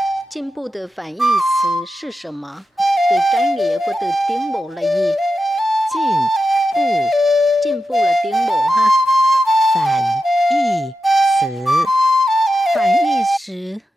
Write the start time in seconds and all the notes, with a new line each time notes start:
Already playing: G5
1.20 D6
1.40 C6
2.78 G5
2.97 F5
3.17 G5
3.37 F5
3.58 D5
3.79 F5
3.93 A5
3.98 G5
4.81 D5
5.18 F5
5.38 G5
5.59 A5
5.91 C6
5.97 A5
6.36 G5
6.74 F5
7.12 D5
7.92 F5
8.32 G5
8.49 A5
8.69 C6
9.07 C6
9.46 A5
9.86 G5
10.24 F5
11.04 G5
11.66 D6
11.86 C6
12.28 A5
12.47 G5
12.66 F5
12.75 D5 F5
13.04 G5